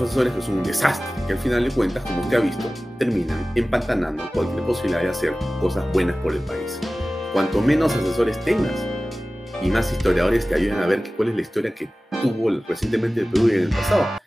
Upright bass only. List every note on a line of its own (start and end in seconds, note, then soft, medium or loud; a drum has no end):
0.11 0.61 A#1 medium
0.65 1.14 F2 medium
1.17 2.19 F1 medium
2.23 3.08 A#1 medium
3.12 3.28 B1 medium
3.28 4.13 F1 medium
4.18 muted upright bass stroke soft
4.34 5.37 F1 medium
5.41 6.43 C2 medium
6.47 6.96 D#2 medium
7.00 7.49 E2 medium
7.52 8.55 A#1 loud
8.58 9.61 A#1 medium
9.65 10.67 F1 medium
12.82 13.34 A#2 medium
13.36 13.87 G#2 loud
13.87 14.18 G2 loud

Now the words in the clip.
asesores que son un desastre, que al final de cuentas, como usted ha visto, terminan empantanando cualquier posibilidad de hacer cosas buenas por el país. Cuanto menos asesores tengas y más historiadores te ayuden a ver cuál es la historia que tuvo recientemente el Perú y en el pasado,